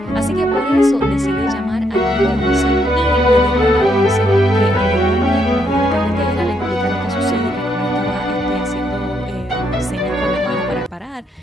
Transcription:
0.07 double bass section F#1, cello section A3, viola section C#4
0.32 viola section F#4
0.54 cello section C#4, viola section A4, violin section C#5 F#5 A5
0.78 viola section G#4
1.00 double bass section C#2, cello section C#4, viola section A4
1.25 viola section F#4
1.46 cello section A3, violin section C#5 F#5 A5
1.92 double bass section C#2, cello section A#3, viola section F#4, violin section A#4 E5 F#5
2.17 viola section G4
2.39 cello section C#4, viola section F#4, violin section A#4 E5 F#5
2.87 double bass section D2, cello section B3, violin section B4 D5 F#5, viola section B4
3.58 viola section A4
3.81 double bass section G2, viola section G4, violin section B4 E5 G5
4.05 viola section A4
4.27 cello section B3, viola section G4, violin section B4 E5 G5
4.51 viola section A4
4.74 double bass section E2, cello section G3, viola section B4, violin section C#5 E5 G5
4.98 viola section F#4
5.21 cello section A3, viola section C#4, violin section C#5 E5 G5
5.45 viola section B3
5.67 double bass section F2, cello section G#3, viola section C#4, violin section B4 C#5 G#5
5.92 viola section D#4
6.14 viola section C#4, violin section B4 C#5 G#5
6.38 viola section F4
6.61 double bass section F#2, cello section B3, viola section E4, violin section B4 F#5
6.84 viola section D4
7.07 cello section A#3, viola section C#4, violin section A#4 E5 F#5
7.32 viola section F#4
7.55 double bass section B1, cello section B3, viola section D4, violin section B4 D5 F#5
9.50 double bass section B1, cello section B2, viola section D3 B3, violin section F#4 B4 F#5
9.62 viola section F#3 D4, violin section D4 D5
9.73 viola section D3 B3, violin section F#4 B4 E5
9.87 viola section F#3 D4, violin section D4 D5
9.97 double bass section B1, cello section B2, viola section D3 B3, violin section F#4 B4 D5
10.11 viola section F#3 D4, violin section D4 C#5 D5
10.22 viola section D3 B3, violin section F#4 B4
10.34 viola section F#3 D4, violin section D4 D5
10.45 double bass section B1, cello section B2, viola section D3 B3, violin section F#4 B4 C#5
10.56 viola section F#3 D4
10.60 violin section D4 D5
10.69 viola section D3 B3, violin section F#4 B4
10.80 viola section F#3 D4, violin section D4

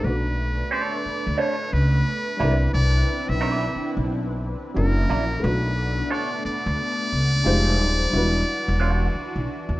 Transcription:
0.01 upright bass B1, upright piano A3 B3 D4, analog synth pad A3 D4 B4, muted trumpet B4
0.06 upright piano F#4 B4
0.71 clean electric guitar D4 A4 C#5, muted trumpet D5
1.06 muted upright bass stroke
1.27 upright bass D2
1.38 clean electric guitar D4 A4 C#5, muted trumpet C#5
1.73 upright bass C#2, muted trumpet B4
2.37 upright bass C2, upright piano G3 C4 D4, analog synth pad C4 D4 E4, clean electric guitar E4 B4
2.41 upright piano E4 A#4, clean electric guitar D5
2.51 upright piano B4
2.73 upright bass C2, muted trumpet D5
3.29 upright bass B1, muted trumpet E5
3.41 clean electric guitar E4 B4 D5
3.76 muted upright bass stroke
3.97 upright bass B1
4.74 upright bass F#1, upright piano F#3 C#4 D4 E4 A#4, analog synth pad F#3 A#3 E4, muted trumpet A#4
5.10 upright bass A#1, clean electric guitar E4 A#4 D5
5.40 upright bass B1, upright piano A3 B3 D4, analog synth pad A3 B3 D4
5.44 upright piano F#4 B4, muted trumpet B4
6.10 clean electric guitar D4 A4 C#5, muted trumpet D5
6.45 muted trumpet D5, muted upright bass stroke
6.66 upright bass D2
7.13 upright bass C#2
7.44 upright bass F1, analog synth pad F3 G#3 D#4, upright piano G#3 D#4 F4 G4 C5
7.80 upright bass D#1
8.09 upright bass E1, analog synth pad E3 D4 F#4, upright piano G3 D4 E4
8.15 upright piano F#4 B4
8.68 upright bass E1
8.80 clean electric guitar G3 D4 F#4
9.15 muted upright bass stroke
9.36 upright bass B1
9.69 upright bass E2

